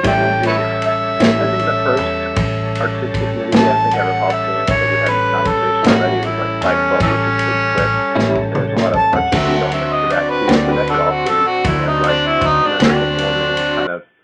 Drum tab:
CC |------------------------|------------------------|x-----------------------|
RD |x-x-x-x-x-x-x-x-x-x-x-x-|x-x-x-x-x-x-x-x-x-------|x-x-x-x-x-x-x-x-x-x-x-x-|
SD |------o-----------o-----|------o---o-------o--o--|------o-----------o-----|
T2 |------------------------|--------------------o---|------------------------|
FT |------------------------|-----------------------o|------------------------|
BD |o-----------o---o-------|o---o-------o---o--o--o-|o-----------o---o-------|